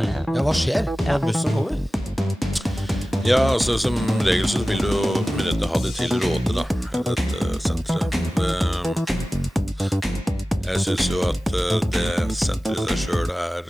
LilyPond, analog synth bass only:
\new Staff \with { instrumentName = "Analog synth bass" } { \clef bass \time 4/4 \key g \lydian \tempo 4 = 126 e,16 e,16 e8 e,8 e16 e16 e,8 e16 e16 a,8 fis,,8 | g,,16 g,,16 g,8 g,,8 g,16 g,16 g,,8 g,16 g,16 d,8 g,,8 | a,,16 a,,16 a,8 a,,8 a,16 a,16 a,,8 a,16 a,16 d,8 a,,8 | b,,8 b,16 b,16 b,,8 b,8 b,,8 b,16 b,16 cis,8 d,8 |
e,8 e16 e16 e,8 e8 e,8 e16 e16 e,,8 fis,,8 | g,,8 g,16 g,16 g,,8 g,8 g,,8 g,16 g,16 fis,,8 g,,8 | a,,8 a,16 a,16 a,,8 a,8 a,,8 a,16 a,16 g,,8 a,,8 | }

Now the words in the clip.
er det? Ja, hva skjer når Ja. bussen kommer? Ja, altså Som regel så vil du jo myndighetene ha det til råde, da, i dette senteret. Det, jeg syns jo at eh, det senteret i seg sjøl er